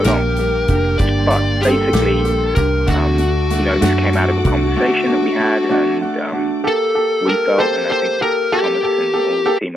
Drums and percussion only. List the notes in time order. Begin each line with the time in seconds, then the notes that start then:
0.04 snare, closed hi-hat
0.36 closed hi-hat
0.68 kick, closed hi-hat
0.99 kick, closed hi-hat
1.30 closed hi-hat
1.63 closed hi-hat
1.93 snare, closed hi-hat
2.25 closed hi-hat
2.56 kick, closed hi-hat
2.88 kick, closed hi-hat
3.18 closed hi-hat
3.50 closed hi-hat
3.82 snare, closed hi-hat
4.13 closed hi-hat
4.45 kick, closed hi-hat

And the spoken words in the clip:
along. But basically, um, you know, this came out of a conversation that we had, and um, we felt, and I think Thomas and all the team